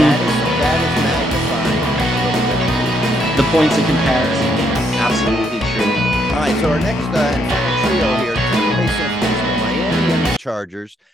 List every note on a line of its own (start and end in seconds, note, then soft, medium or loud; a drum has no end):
0.00 0.45 B2 loud
0.00 0.61 D#3 medium
0.00 0.45 F#3 loud
0.00 0.45 B3 loud
0.00 0.26 D#4 medium
0.00 0.63 D#4 loud
0.00 0.27 D#5 medium
0.11 0.26 B1 medium
0.11 crash medium
0.27 0.43 B1 medium
0.27 0.44 C#4 medium
0.27 0.44 C#5 medium
0.27 snare loud
0.27 crash medium
0.44 0.60 D#2 medium
0.44 0.62 F#3 medium
0.44 2.02 B3 medium
0.44 1.10 B3 medium
0.44 1.13 B4 medium
0.44 crash medium
0.48 0.62 B2 medium
0.62 0.93 E1 loud
0.62 1.81 E2 loud
0.62 1.82 B2 loud
0.62 1.81 E3 loud
0.62 1.99 G#3 loud
0.62 2.00 B3 loud
0.62 2.00 E4 loud
0.62 kick loud
0.62 crash loud
0.80 crash medium
0.96 1.12 E1 medium
0.96 snare loud
0.96 crash loud
1.14 1.29 B1 medium
1.14 kick medium
1.14 crash medium
1.31 1.46 E1 medium
1.31 kick loud
1.31 crash medium
1.48 1.63 E1 medium
1.48 crash medium
1.65 1.80 C#2 medium
1.65 snare loud
1.65 crash medium
1.82 1.98 C#2 loud
1.82 2.00 E2 medium
1.82 1.98 B2 medium
1.82 1.99 E3 medium
1.82 crash medium
1.99 2.30 B1 loud
1.99 3.19 B2 loud
1.99 3.36 D#3 medium
1.99 3.20 F#3 loud
1.99 3.18 B3 loud
1.99 3.38 D#4 loud
1.99 2.48 F#4 medium
1.99 2.47 F#5 loud
1.99 kick loud
1.99 crash medium
2.17 crash medium
2.34 2.49 B1 medium
2.34 snare loud
2.34 crash medium
2.51 2.66 B1 medium
2.51 kick medium
2.51 crash medium
2.61 2.67 C#5 medium
2.68 2.84 B1 loud
2.68 3.01 D#4 medium
2.68 3.00 D#5 loud
2.68 kick loud
2.68 crash medium
2.86 3.01 B1 medium
2.86 crash medium
3.03 3.19 B1 medium
3.03 3.19 D#4 medium
3.03 3.20 D#5 medium
3.03 snare loud
3.03 crash medium
3.19 3.36 G#1 medium
3.19 3.36 B2 medium
3.19 3.37 F#3 medium
3.19 3.36 B3 medium
3.19 3.60 E4 medium
3.19 3.60 E5 loud
3.19 crash medium
3.37 3.68 A1 loud
3.37 4.05 A2 medium
3.37 4.06 E3 loud
3.37 4.07 A3 loud
3.37 4.06 C#4 loud
3.37 4.06 E4 loud
3.37 kick loud
3.37 crash loud
3.55 crash medium
3.63 3.68 F#4 medium
3.63 3.67 F#5 loud
3.71 3.87 A1 medium
3.71 3.96 E4 medium
3.71 3.98 E5 medium
3.71 snare loud
3.71 crash loud
3.89 4.04 E2 medium
3.89 kick medium
3.89 crash medium
3.97 4.05 C#4 medium
3.97 4.06 C#5 medium
4.06 4.21 F#1 medium
4.06 4.74 F#2 medium
4.06 4.75 C#3 loud
4.06 4.74 E3 medium
4.06 4.75 F#3 loud
4.06 4.75 A#3 loud
4.06 4.55 C#4 medium
4.06 4.75 E4 loud
4.06 4.55 C#5 medium
4.06 kick loud
4.06 snare medium
4.23 4.39 F#1 medium
4.23 snare medium
4.40 4.56 E1 medium
4.40 snare medium
4.58 4.74 C#2 medium
4.58 snare loud
4.75 5.07 B1 loud
4.75 5.09 B2 medium
4.75 5.10 F#3 loud
4.75 5.10 B3 loud
4.75 kick loud
4.75 crash loud
4.75 crash medium
4.94 5.10 B4 loud
5.10 5.26 C#2 loud
5.10 5.27 C#3 medium
5.10 5.26 G#3 loud
5.10 5.27 C#4 loud
5.10 5.27 C#5 medium
5.10 snare loud
5.10 crash medium
5.27 5.43 A2 medium
5.27 5.43 A3 loud
5.27 5.44 E4 loud
5.27 5.44 A4 loud
5.27 5.61 D#5 loud
5.27 kick loud
5.44 muted distorted electric guitar stroke medium
5.44 muted picked electric bass stroke soft
5.44 crash medium
5.61 5.77 B1 medium
5.61 5.78 B2 medium
5.61 5.77 F#3 loud
5.61 5.78 B3 loud
5.61 5.78 C#5 medium
5.61 kick loud
5.78 5.95 G#2 medium
5.78 5.95 G#3 medium
5.78 5.95 D#4 loud
5.78 5.95 G#4 loud
5.78 5.95 B4 medium
5.78 snare loud
5.78 crash medium
5.96 6.12 B1 medium
5.96 6.09 B2 medium
5.96 6.10 F#3 medium
5.96 6.29 B4 medium
6.12 6.29 B1 loud
6.12 6.29 B2 loud
6.12 6.30 F#3 loud
6.12 6.30 B3 loud
6.12 kick loud
6.12 crash medium
6.30 6.62 C#2 loud
6.30 6.64 C#3 loud
6.30 6.64 G#3 medium
6.30 6.64 C#4 loud
6.30 kick loud
6.47 snare loud
6.47 crash medium
6.64 6.80 E2 loud
6.64 6.81 E3 loud
6.64 6.81 B3 loud
6.64 6.81 E4 loud
6.64 kick loud
6.81 6.97 B1 medium
6.81 6.97 B2 loud
6.81 6.98 F#3 loud
6.81 6.99 B3 loud
6.81 kick loud
6.81 crash medium
6.98 7.15 B1 medium
6.98 7.12 B2 medium
6.98 7.13 F#3 medium
7.15 7.32 C#2 medium
7.15 7.32 C#3 medium
7.15 7.32 G#3 loud
7.15 7.32 C#4 loud
7.15 snare loud
7.15 crash medium
7.32 7.49 B1 loud
7.32 7.48 B2 medium
7.32 7.49 F#3 loud
7.32 7.50 B3 loud
7.32 kick loud
7.49 7.82 B1 loud
7.49 7.84 B2 loud
7.49 7.84 F#3 loud
7.49 7.85 B3 loud
7.49 kick loud
7.49 crash medium
7.68 7.85 B4 medium
7.83 8.00 C#2 medium
7.83 8.01 C#3 loud
7.83 8.01 G#3 loud
7.83 8.02 C#4 loud
7.83 8.02 C#5 loud
7.83 snare loud
7.83 crash medium
8.01 8.17 A2 loud
8.01 8.18 A3 loud
8.01 8.19 E4 loud
8.01 8.19 A4 loud
8.01 8.36 D#5 loud
8.01 kick loud
8.18 muted overdriven electric guitar stroke medium
8.18 muted picked electric bass stroke soft
8.18 muted distorted electric guitar stroke medium
8.18 crash medium
8.36 8.52 B1 medium
8.36 8.53 B2 loud
8.36 8.53 F#3 loud
8.36 8.54 B3 loud
8.36 8.53 C#5 medium
8.36 kick loud
8.52 8.69 G#2 medium
8.52 8.70 G#3 medium
8.52 8.71 D#4 loud
8.52 8.71 G#4 loud
8.52 8.71 B4 medium
8.52 snare loud
8.52 crash medium
8.70 8.86 B1 medium
8.70 8.85 B2 medium
8.70 8.85 F#3 medium
8.70 9.04 G#4 loud
8.87 9.19 G#2 loud
8.87 9.22 G#3 loud
8.87 9.22 D#4 loud
8.87 9.22 G#4 loud
8.87 kick loud
8.87 crash medium
9.22 9.87 B1 loud
9.22 9.91 B2 loud
9.22 9.91 F#3 loud
9.22 9.91 B3 loud
9.22 snare loud
9.22 crash medium
9.57 snare medium
9.90 10.22 E2 medium
9.90 10.24 E3 loud
9.90 10.25 B3 loud
9.90 10.25 E4 loud
9.90 snare medium
10.08 snare loud
10.25 10.37 B1 loud
10.25 10.37 B2 medium
10.25 10.37 D#3 medium
10.25 10.37 F#3 loud
10.25 10.37 B3 loud
10.25 10.37 D#4 loud
10.25 10.37 F#4 medium
10.25 10.37 F#5 loud
10.25 kick loud
10.25 crash loud
10.25 crash medium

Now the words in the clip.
That is that is magnifying it a little bit, I believe. The points of comparison, yeah, absolutely true. All right, so our next uh, and final trio here: Tampa Bay, San Francisco, Miami, and the Chargers,